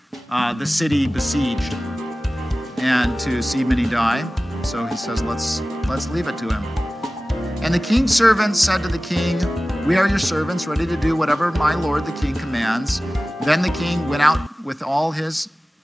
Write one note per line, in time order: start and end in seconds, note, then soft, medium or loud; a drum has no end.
0.13 snare medium
0.39 high tom medium
0.52 high tom medium
0.65 mid tom medium
0.92 floor tom loud
1.05 floor tom medium
1.18 1.41 D#2 loud
1.18 3.03 D#3 medium
1.18 2.11 A#3 medium
1.18 3.03 A#3 medium
1.18 2.12 C4 medium
1.18 5.13 C4 medium
1.18 2.12 D#4 medium
1.18 3.03 G4 medium
1.18 2.12 G4 medium
1.18 2.12 C5 medium
1.18 muted clean electric guitar stroke soft
1.18 kick loud
1.18 crash medium
1.18 shaker medium
1.31 1.44 D#4 medium
1.31 1.44 G4 medium
1.31 1.45 C5 medium
1.31 shaker soft
1.45 1.56 D#4 medium
1.45 1.56 G4 medium
1.45 1.57 C5 medium
1.45 closed hi-hat medium
1.58 1.69 D#2 medium
1.58 muted clean electric guitar stroke soft
1.58 kick medium
1.58 shaker soft
1.70 1.94 F2 medium
1.70 snare loud
1.70 closed hi-hat medium
1.70 shaker medium
1.84 muted clean electric guitar stroke soft
1.84 shaker soft
1.97 2.12 D#4 medium
1.97 2.11 G4 medium
1.97 2.10 C5 medium
1.97 closed hi-hat medium
1.97 shaker soft
2.11 muted clean electric guitar stroke soft
2.11 shaker soft
2.24 2.47 D#2 medium
2.24 muted clean electric guitar stroke soft
2.24 kick medium
2.24 closed hi-hat medium
2.24 shaker medium
2.37 2.49 D#4 medium
2.37 2.50 G4 medium
2.37 2.51 C5 medium
2.37 shaker soft
2.50 2.62 D#4 medium
2.50 2.62 G4 medium
2.50 2.63 C5 medium
2.50 kick medium
2.50 closed hi-hat medium
2.64 muted clean electric guitar stroke soft
2.64 snare soft
2.64 shaker soft
2.77 muted clean electric guitar stroke soft
2.77 snare loud
2.77 closed hi-hat medium
2.77 shaker medium
2.91 3.04 D#4 medium
2.91 3.04 G4 medium
2.91 3.05 C5 medium
2.91 shaker soft
3.03 3.49 D2 medium
3.03 5.15 D3 medium
3.03 3.97 G#3 medium
3.03 5.15 G#3 medium
3.03 3.98 C4 medium
3.03 3.98 D4 medium
3.03 5.15 F4 medium
3.03 7.26 G4 medium
3.03 3.98 G4 medium
3.03 3.98 A#4 medium
3.03 muted clean electric guitar stroke soft
3.03 kick loud
3.03 closed hi-hat medium
3.17 muted clean electric guitar stroke soft
3.17 shaker soft
3.30 muted clean electric guitar stroke soft
3.30 closed hi-hat medium
3.30 shaker medium
3.43 3.56 G#3 medium
3.43 3.57 D4 medium
3.43 3.57 G4 medium
3.43 shaker soft
3.57 3.68 G#3 medium
3.57 3.69 D4 medium
3.57 3.69 G4 medium
3.57 closed hi-hat medium
3.70 3.82 D2 medium
3.70 muted clean electric guitar stroke medium
3.70 kick medium
3.70 shaker soft
3.83 4.06 D2 medium
3.83 snare loud
3.83 closed hi-hat medium
3.83 shaker medium
3.97 muted clean electric guitar stroke soft
3.97 shaker soft
4.10 4.24 G#3 medium
4.10 4.24 D4 medium
4.10 4.23 G4 medium
4.10 closed hi-hat medium
4.10 shaker soft
4.24 muted clean electric guitar stroke soft
4.24 shaker soft
4.36 4.60 F2 medium
4.36 muted clean electric guitar stroke soft
4.36 kick loud
4.36 closed hi-hat medium
4.36 shaker medium
4.50 4.62 G#3 medium
4.50 4.63 D4 medium
4.50 4.64 G4 medium
4.50 shaker soft
4.64 4.75 G#3 medium
4.64 4.75 D4 medium
4.64 4.76 G4 medium
4.64 4.77 D5 medium
4.64 kick medium
4.64 closed hi-hat medium
4.76 4.90 F5 medium
4.76 muted clean electric guitar stroke soft
4.76 shaker soft
4.90 5.03 G5 medium
4.90 muted clean electric guitar stroke soft
4.90 snare loud
4.90 closed hi-hat medium
4.90 shaker medium
5.03 5.18 G#3 medium
5.03 5.16 D4 medium
5.03 5.17 G4 medium
5.03 5.29 D5 medium
5.03 shaker soft
5.16 5.62 D#2 medium
5.16 7.28 D#3 medium
5.16 6.10 A#3 medium
5.16 9.12 A#3 medium
5.16 7.28 C4 medium
5.16 6.10 C4 medium
5.16 5.28 D#4 medium
5.16 6.11 D#4 medium
5.16 6.11 G4 medium
5.16 5.28 G4 medium
5.16 6.11 C5 medium
5.16 5.29 C5 medium
5.16 kick loud
5.16 snare soft
5.16 closed hi-hat medium
5.30 muted clean electric guitar stroke soft
5.30 shaker medium
5.43 muted clean electric guitar stroke soft
5.43 closed hi-hat medium
5.43 shaker medium
5.57 5.69 D#4 medium
5.57 5.69 G4 medium
5.57 5.70 C5 medium
5.57 shaker soft
5.70 5.81 D#4 medium
5.70 5.81 G4 medium
5.70 5.82 C5 medium
5.70 closed hi-hat medium
5.83 5.97 D#2 medium
5.83 muted clean electric guitar stroke soft
5.83 kick medium
5.83 shaker soft
5.96 6.19 D2 medium
5.96 snare loud
5.96 closed hi-hat medium
5.96 shaker medium
6.10 muted clean electric guitar stroke soft
6.10 shaker soft
6.23 6.37 D#4 medium
6.23 6.36 G4 medium
6.23 6.35 C5 medium
6.23 closed hi-hat medium
6.23 shaker soft
6.36 muted clean electric guitar stroke soft
6.36 shaker soft
6.50 6.72 D#2 medium
6.50 muted clean electric guitar stroke soft
6.50 kick medium
6.50 closed hi-hat medium
6.50 shaker medium
6.63 6.75 D#4 medium
6.63 6.76 G4 medium
6.63 6.76 C5 medium
6.63 shaker soft
6.76 6.87 D#4 medium
6.76 6.88 G4 medium
6.76 6.88 C5 medium
6.76 7.02 G5 medium
6.76 kick medium
6.76 closed hi-hat medium
6.89 muted clean electric guitar stroke soft
6.89 shaker soft
7.03 7.16 A#5 medium
7.03 muted clean electric guitar stroke soft
7.03 snare loud
7.03 closed hi-hat medium
7.03 shaker medium
7.16 7.42 G5 medium
7.16 muted clean electric guitar stroke soft
7.16 shaker soft
7.29 7.74 C2 medium
7.29 9.15 C3 medium
7.29 9.14 D#3 medium
7.29 8.23 A#3 medium
7.29 8.23 D4 medium
7.29 8.24 D#4 medium
7.29 7.44 F4 medium
7.29 9.15 F4 medium
7.29 8.24 F4 medium
7.29 7.42 A#4 medium
7.29 8.24 C5 medium
7.29 9.15 D5 medium
7.29 7.42 D#5 medium
7.29 kick loud
7.29 snare soft
7.29 closed hi-hat medium
7.43 7.55 F4 medium
7.43 7.54 A#4 medium
7.43 7.54 D#5 medium
7.43 shaker soft
7.56 muted clean electric guitar stroke soft
7.56 closed hi-hat medium
7.56 shaker medium
7.69 7.81 F4 medium
7.69 7.82 A#4 medium
7.69 7.83 D#5 medium
7.69 shaker soft
7.83 7.94 F4 medium
7.83 7.94 A#4 medium
7.83 7.95 D#5 medium
7.83 closed hi-hat medium
7.96 8.08 C2 medium
7.96 muted clean electric guitar stroke soft
7.96 kick medium
7.96 shaker soft
8.09 8.32 C2 medium
8.09 snare medium
8.09 closed hi-hat medium
8.09 shaker medium
8.23 muted clean electric guitar stroke soft
8.23 shaker soft
8.36 8.50 F4 medium
8.36 8.50 A#4 medium
8.36 8.49 D#5 medium
8.36 closed hi-hat medium
8.36 shaker soft
8.50 muted clean electric guitar stroke soft
8.50 shaker soft
8.63 8.85 D2 loud
8.63 muted clean electric guitar stroke soft
8.63 closed hi-hat medium
8.63 shaker medium
8.76 8.89 F4 medium
8.76 8.89 A#4 medium
8.76 8.90 D#5 medium
8.76 shaker soft
8.90 9.00 F4 medium
8.90 9.01 A#4 medium
8.90 9.01 D#5 medium
8.90 kick medium
8.90 closed hi-hat medium
8.90 shaker soft
9.03 muted clean electric guitar stroke medium
9.03 shaker soft
9.15 9.27 E2 loud
9.15 9.69 E3 medium
9.15 9.39 B3 medium
9.15 9.69 B3 medium
9.15 9.39 C#4 medium
9.15 9.69 C#4 medium
9.15 9.39 E4 medium
9.15 9.40 G#4 medium
9.15 9.69 G#4 medium
9.15 9.40 C#5 medium
9.15 muted clean electric guitar stroke soft
9.15 snare loud
9.15 closed hi-hat medium
9.15 shaker medium
9.29 9.40 E3 loud
9.29 muted clean electric guitar stroke soft
9.29 shaker soft
9.42 9.65 B3 medium
9.42 9.66 C#4 medium
9.42 9.66 E4 medium
9.42 9.56 E4 medium
9.42 9.66 G#4 medium
9.42 9.56 G#4 medium
9.42 9.55 C#5 medium
9.42 9.66 D#5 medium
9.42 kick loud
9.42 snare soft
9.42 closed hi-hat medium
9.42 shaker soft
9.56 9.67 E2 medium
9.56 muted clean electric guitar stroke soft
9.56 shaker soft
9.69 9.92 D#2 medium
9.69 11.54 D#3 medium
9.69 10.62 A#3 medium
9.69 11.53 A#3 medium
9.69 10.62 C4 medium
9.69 14.47 C4 medium
9.69 10.63 D#4 medium
9.69 10.63 G4 medium
9.69 14.47 G4 medium
9.69 9.76 B4 medium
9.69 muted clean electric guitar stroke soft
9.69 kick loud
9.69 closed hi-hat medium
9.69 shaker medium
9.76 10.66 C5 medium
9.82 9.94 D#4 medium
9.82 9.95 G4 medium
9.82 9.96 C5 medium
9.82 shaker soft
9.95 10.06 D#4 medium
9.95 10.07 G4 medium
9.95 10.07 C5 medium
9.95 closed hi-hat medium
10.09 10.20 D#2 medium
10.09 muted clean electric guitar stroke soft
10.09 kick medium
10.09 shaker soft
10.22 10.45 F2 medium
10.22 snare loud
10.22 closed hi-hat medium
10.22 shaker medium
10.35 muted clean electric guitar stroke soft
10.35 shaker soft
10.48 10.62 D#4 medium
10.48 10.62 G4 medium
10.48 10.60 C5 medium
10.48 closed hi-hat medium
10.48 shaker soft
10.62 muted clean electric guitar stroke soft
10.62 shaker soft
10.75 10.98 D#2 medium
10.75 muted clean electric guitar stroke soft
10.75 kick loud
10.75 closed hi-hat medium
10.75 shaker medium
10.88 11.00 D#4 medium
10.88 11.01 G4 medium
10.88 11.02 C5 medium
10.88 shaker soft
11.01 11.13 D#4 medium
11.01 11.13 G4 medium
11.01 11.13 C5 medium
11.01 kick medium
11.01 closed hi-hat medium
11.15 muted clean electric guitar stroke soft
11.15 shaker medium
11.28 muted clean electric guitar stroke soft
11.28 snare loud
11.28 closed hi-hat medium
11.28 shaker medium
11.42 muted clean electric guitar stroke soft
11.42 shaker soft
11.54 12.00 D2 medium
11.54 13.66 D3 medium
11.54 12.48 G#3 medium
11.54 11.69 G#3 medium
11.54 13.66 G#3 medium
11.54 12.48 C4 medium
11.54 12.48 D4 medium
11.54 11.68 D4 medium
11.54 13.66 F4 medium
11.54 12.49 G4 medium
11.54 11.67 G4 medium
11.54 12.49 A#4 medium
11.54 kick loud
11.54 closed hi-hat medium
11.68 11.80 G#3 soft
11.68 11.80 D4 medium
11.68 11.79 G4 medium
11.68 shaker medium
11.81 muted clean electric guitar stroke soft
11.81 closed hi-hat medium
11.81 shaker medium
11.95 12.07 G#3 medium
11.95 12.08 D4 medium
11.95 12.09 G4 medium
11.95 shaker soft
12.08 12.19 G#3 medium
12.08 12.20 D4 medium
12.08 12.20 G4 medium
12.08 closed hi-hat medium
12.21 12.33 D2 medium
12.21 muted clean electric guitar stroke soft
12.21 kick medium
12.21 shaker soft
12.34 12.57 D2 medium
12.34 snare loud
12.34 closed hi-hat medium
12.34 shaker medium
12.48 muted clean electric guitar stroke soft
12.48 shaker soft
12.61 12.75 G#3 medium
12.61 12.75 D4 medium
12.61 12.74 G4 medium
12.61 closed hi-hat medium
12.61 shaker soft
12.75 muted clean electric guitar stroke soft
12.75 shaker soft
12.87 13.11 F2 loud
12.87 muted clean electric guitar stroke soft
12.87 kick medium
12.87 closed hi-hat medium
12.87 shaker medium
13.01 13.13 G#3 medium
13.01 13.14 D4 medium
13.01 13.14 G4 medium
13.01 shaker soft
13.14 13.25 G#3 medium
13.14 13.26 D4 medium
13.14 13.26 G4 medium
13.14 13.40 F5 medium
13.14 kick medium
13.14 closed hi-hat medium
13.27 muted clean electric guitar stroke soft
13.27 shaker medium
13.41 13.66 G5 medium
13.41 muted clean electric guitar stroke soft
13.41 snare loud
13.41 closed hi-hat medium
13.41 shaker medium
13.55 muted clean electric guitar stroke soft
13.55 shaker soft
13.67 14.13 D#2 medium
13.67 14.47 D#3 medium
13.67 14.47 A#3 medium
13.67 14.47 C4 medium
13.67 13.81 D#4 medium
13.67 14.47 D#4 medium
13.67 13.74 F#4 medium
13.67 13.81 G4 medium
13.67 14.47 C5 medium
13.67 13.79 C5 medium
13.67 13.93 A#5 medium
13.67 kick loud
13.67 closed hi-hat medium
13.75 14.47 G4 medium
13.81 13.93 D#4 medium
13.81 13.92 G4 medium
13.81 13.92 C5 medium
13.81 shaker soft
13.94 muted clean electric guitar stroke soft
13.94 closed hi-hat medium
13.94 shaker medium
14.07 14.20 D#4 medium
14.07 14.20 G4 medium
14.07 14.21 C5 medium
14.07 shaker soft
14.21 14.32 D#4 medium
14.21 14.32 G4 medium
14.21 14.33 C5 medium
14.21 closed hi-hat medium
14.34 14.47 D#2 medium
14.34 muted clean electric guitar stroke soft
14.34 kick medium
14.34 shaker soft